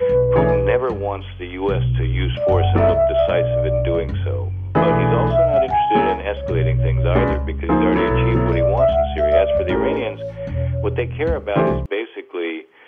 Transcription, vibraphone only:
0.00 0.70 B4 medium
2.37 2.49 D5 medium
2.52 2.75 F#5 medium
2.78 3.18 E5 medium
3.19 3.93 D5 medium
5.30 5.56 E5 medium
5.56 5.69 F#5 medium
5.70 6.07 G#5 medium
6.37 7.12 C#5 medium
8.53 8.75 D5 medium
8.77 8.91 E5 medium
8.92 9.03 F#5 medium
9.18 9.30 E5 medium
9.32 9.57 D5 medium
9.57 10.86 C#5 medium

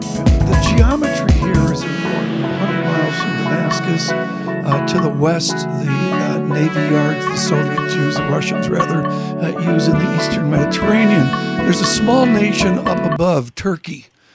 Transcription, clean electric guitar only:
0.40 muted clean electric guitar stroke medium
0.52 0.78 C#4 loud
0.52 0.78 E4 medium
0.52 0.78 B4 loud
1.03 1.23 C#4 loud
1.03 1.23 E4 loud
1.03 1.23 C#5 loud
1.41 1.79 C#4 medium
1.41 1.80 E4 medium
1.41 1.80 B4 loud
2.05 2.18 E4 medium
2.05 2.18 F#4 medium
2.05 2.18 A4 loud
2.30 muted clean electric guitar stroke soft
2.43 2.56 E4 medium
2.43 2.56 F#4 medium
2.43 2.56 A4 medium
2.68 3.06 E4 loud
2.68 3.07 F#4 medium
2.68 3.07 B4 loud
3.44 3.77 E4 medium
3.44 3.77 F#4 medium
3.44 3.77 G#4 medium
4.08 4.21 E4 loud
4.08 4.22 F#4 medium
4.08 4.22 B4 loud
4.33 muted clean electric guitar stroke soft
4.47 4.59 E4 medium
4.47 4.59 F#4 medium
4.47 4.59 A4 medium
4.72 5.10 E4 loud
4.72 5.10 F#4 medium
4.72 5.10 G#4 medium
5.48 5.80 E4 medium
5.48 5.80 F#4 medium
5.48 5.80 G#4 medium
6.12 6.25 D4 loud
6.12 6.25 F#4 medium
6.12 6.25 C#5 loud
6.37 muted clean electric guitar stroke soft
6.50 6.63 D4 medium
6.50 6.63 F#4 medium
6.50 6.63 B4 medium
6.76 7.13 D4 loud
6.76 7.14 F#4 medium
6.76 7.14 C#5 loud
7.52 7.83 D4 medium
7.52 7.84 F#4 medium
7.52 7.84 C#5 medium
8.15 8.28 D4 medium
8.15 8.28 F#4 medium
8.15 8.29 C#5 loud
8.40 muted clean electric guitar stroke soft
8.53 8.66 D4 medium
8.53 8.66 F#4 medium
8.53 8.66 C#5 medium
8.79 9.17 D4 medium
8.79 9.17 F#4 medium
8.79 9.17 C#5 loud
9.55 9.68 D4 medium
9.55 9.66 F#4 medium
9.55 9.67 C#5 medium
9.67 10.09 E4 medium
9.67 10.09 F#4 medium
9.67 10.09 A4 medium
9.67 10.09 D5 medium
10.18 10.32 E4 loud
10.18 10.32 F#4 medium
10.18 10.32 A4 medium
10.18 10.32 E5 loud
10.44 muted clean electric guitar stroke soft
10.57 10.69 E4 medium
10.57 10.69 F#4 medium
10.57 10.69 A4 medium
10.57 10.70 D5 medium
10.82 11.20 E4 loud
10.82 11.20 F#4 medium
10.82 11.20 A4 medium
10.82 11.20 D5 loud
11.58 11.90 E4 medium
11.58 11.90 F#4 medium
11.58 11.90 A4 medium
11.58 11.91 B4 medium
12.22 12.35 E4 loud
12.22 12.35 F#4 medium
12.22 12.35 A4 medium
12.22 12.35 B4 loud
12.47 muted clean electric guitar stroke soft
12.60 12.73 E4 medium
12.60 12.73 F#4 medium
12.60 12.73 A4 medium
12.60 12.73 D5 medium
12.85 13.16 E4 loud
12.85 13.16 F#4 medium
12.85 13.16 A4 medium
12.85 13.16 B4 loud

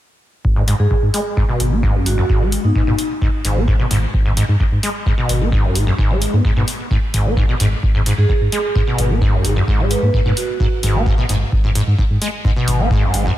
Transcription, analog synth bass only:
0.45 0.72 G#1 loud
0.79 0.87 G#2 medium
1.03 1.10 G#2 medium
1.60 1.99 G#1 medium
2.06 2.21 G#1 medium
2.29 2.57 G#1 loud
2.64 2.71 G#2 medium
2.87 2.94 G#2 medium
3.45 3.84 G#1 medium
3.91 4.05 G#1 medium
4.14 4.42 G#1 loud
4.49 4.56 G#2 medium
4.72 4.79 G#2 medium
5.29 5.69 G#1 medium
5.75 5.90 G#1 medium
5.99 6.26 G#1 loud
6.33 6.40 G#2 medium
6.56 6.64 G#2 medium
7.14 7.53 G#1 medium
7.60 7.75 G#1 medium
7.83 8.11 G#1 loud
8.18 8.25 G#2 medium
8.41 8.48 G#2 medium
8.99 9.38 G#1 loud
9.45 9.59 G#1 medium
9.68 9.96 G#1 loud
10.03 10.10 G#2 medium
10.26 10.33 G#2 medium
10.83 11.22 G#1 loud
11.29 11.44 G#1 medium
11.52 11.80 G#1 loud
11.87 11.94 G#2 medium
12.10 12.17 G#2 medium
12.68 13.07 G#1 loud
13.14 13.28 G#1 medium

